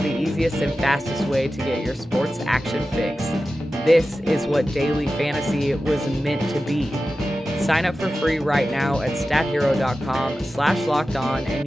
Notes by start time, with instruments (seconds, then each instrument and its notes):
Already playing: fingered electric bass C2
0.00 tonewheel organ D#3 G3 A#3 F4, clean electric guitar F3 G3 D4 D#4 A#4, low conga, shekere
0.14 shekere
0.25 fingered electric bass G2, clean electric guitar D#3, snare, closed hi-hat
0.39 kick, snare, high conga, shekere
0.52 fingered electric bass C2, clean electric guitar D#3 G3 D4 D#4 A#4, closed hi-hat, high conga, low conga, shekere
0.66 tonewheel organ A#3 D4, kick, shekere
0.78 fingered electric bass A#1, clean electric guitar F3 C4 D4 A4, tonewheel organ F3 A3 C4 D4, kick, closed hi-hat, shekere
1.06 fingered electric bass D2, clean electric guitar F3 C4 D4 A4, closed hi-hat, high conga, low conga, shekere
1.19 clean electric guitar C3, snare, closed hi-hat, shekere
1.32 closed hi-hat, high conga, shekere
1.46 clean electric guitar D3
1.59 fingered electric bass F2, clean electric guitar F3 C4 D4 A4, closed hi-hat, high conga, low conga, shekere
1.73 clean electric guitar D#3, tonewheel organ F3 A3 C4 D4, shekere
1.85 fingered electric bass A#1, kick, closed hi-hat, shekere
1.99 high conga
2.11 clean electric guitar F3 D4 A4, tonewheel organ F3 A3 C4 D4, snare, closed hi-hat, shekere
2.26 closed hi-hat, shekere
2.39 clean electric guitar D3, tonewheel organ C5, closed hi-hat
2.53 kick, high conga, shekere
2.65 fingered electric bass A#2, clean electric guitar D3 F3 C4 D4 A4, tonewheel organ F5, closed hi-hat, low conga, shekere
2.80 tonewheel organ C4 D4, kick, snare, shekere
2.92 fingered electric bass C2, clean electric guitar D#3 A#3 D4, tonewheel organ D#3 G3 A#3 D4, muted clean electric guitar stroke, kick, closed hi-hat, shekere
3.07 muted fingered electric bass stroke
3.18 fingered electric bass D#2, clean electric guitar D#3 A#3 D4 G4, snare, closed hi-hat, high conga, low conga, shekere
3.33 clean electric guitar C3, snare, high conga, shekere
3.46 closed hi-hat, high conga, shekere
3.60 clean electric guitar D3
3.72 fingered electric bass C3, clean electric guitar D#3 A#3 D4 G4, closed hi-hat, high conga, low conga, shekere
3.86 tonewheel organ D#3 G3 A#3 C4, clean electric guitar D#3, closed hi-hat, shekere
3.99 fingered electric bass C2, kick, closed hi-hat, shekere
4.12 high conga
4.24 tonewheel organ D#3 G3 A#3 F4, clean electric guitar D#3 A#3 D4 G4, snare, closed hi-hat, shekere
4.41 shekere
4.53 fingered electric bass G2, clean electric guitar D#3, closed hi-hat
4.67 kick, high conga, shekere
4.79 fingered electric bass C2, clean electric guitar D#3 A#3 G4, closed hi-hat, low conga, shekere
4.93 tonewheel organ A#3 D4, kick, shekere
5.05 fingered electric bass A#1, tonewheel organ F3 A3 C4 D4, clean electric guitar F3 C4 D4 A4, kick, snare, closed hi-hat, shekere
5.32 fingered electric bass D2, clean electric guitar F3 C4 D4 A4, closed hi-hat, high conga, shekere
5.46 clean electric guitar C3, snare, closed hi-hat, shekere
5.60 closed hi-hat, shekere
5.73 clean electric guitar D3, kick
5.85 fingered electric bass F2, clean electric guitar F3 C4 D4 A4, kick, snare, open hi-hat, high conga, low conga, shekere
5.99 clean electric guitar D#3, tonewheel organ F3 A3 C4 D4, shekere
6.13 fingered electric bass A#1, kick, closed hi-hat, shekere
6.26 clean electric guitar C4 D4 A4, high conga
6.39 clean electric guitar F3 C4 D4 A4, tonewheel organ F3 A3 C4 D4, snare, closed hi-hat, low conga, shekere
6.54 snare, closed hi-hat, shekere
6.66 clean electric guitar D3, tonewheel organ G5, snare, closed hi-hat
6.80 kick, snare, high conga, shekere
6.92 fingered electric bass A#1, clean electric guitar D3 F3 C4 D4 A4, tonewheel organ D5, closed hi-hat, low conga, shekere
7.05 tonewheel organ C4 D4, kick, shekere
7.18 fingered electric bass C2, clean electric guitar D#3 G3 D4 D#4 A#4, tonewheel organ D#3 G3 A#3 D4, kick, snare, closed hi-hat, shekere
7.35 muted fingered electric bass stroke
7.46 fingered electric bass D#2, clean electric guitar G3 D4 D#4 A#4, snare, closed hi-hat, high conga, shekere
7.59 clean electric guitar C3, snare, high conga, shekere
7.73 closed hi-hat, high conga, shekere
7.87 clean electric guitar D3
7.99 fingered electric bass C3, clean electric guitar G3 D4 D#4 A#4, closed hi-hat, high conga, low conga, shekere
8.13 tonewheel organ D#3 G3 A#3 D4, clean electric guitar D#3 D4 D#4 A#4, closed hi-hat, shekere
8.27 fingered electric bass C2, kick, closed hi-hat, shekere
8.40 high conga
8.52 tonewheel organ D#3 G3 A#3 D4, clean electric guitar F3 G3 D4 D#4 A#4, snare, closed hi-hat, shekere
8.68 snare, shekere
8.80 fingered electric bass G2, clean electric guitar D#3, snare, closed hi-hat
8.94 kick, high conga, shekere
9.06 fingered electric bass C2, clean electric guitar D#3 G3 D4 D#4 A#4, closed hi-hat, low conga, shekere
9.19 tonewheel organ A#3 D4, muted fingered electric bass stroke, kick, shekere
9.33 fingered electric bass A#1, tonewheel organ F3 A3 C4 D4, clean electric guitar F3 C4 D4 A4, kick, snare, closed hi-hat, shekere
9.60 fingered electric bass D2, clean electric guitar F3 C4 D4, snare, closed hi-hat, high conga, shekere
9.74 clean electric guitar C3, snare, closed hi-hat, high conga
9.87 closed hi-hat, high conga, shekere
10.01 clean electric guitar D3, snare
10.13 fingered electric bass F2, clean electric guitar F3 C4 D4 A4, closed hi-hat, high conga, low conga, shekere
10.27 tonewheel organ F3 A3 C4 D4, muted clean electric guitar stroke, shekere
10.39 fingered electric bass A#1, kick, closed hi-hat, shekere
10.55 high conga
10.66 clean electric guitar F3 C4 D4 A4, tonewheel organ F3 A3 C4 F4, snare, closed hi-hat, shekere
10.82 closed hi-hat, shekere
10.93 clean electric guitar D3, closed hi-hat
11.08 kick, snare, high conga, shekere
11.21 fingered electric bass A#2, clean electric guitar F3 C4 D4 A4, closed hi-hat, high conga, low conga, shekere
11.35 tonewheel organ C4 F4, kick, shekere
11.46 fingered electric bass C2, clean electric guitar D#3 G3 D4 D#4, tonewheel organ D#3 G3 A#3 D4, muted clean electric guitar stroke, kick, closed hi-hat, shekere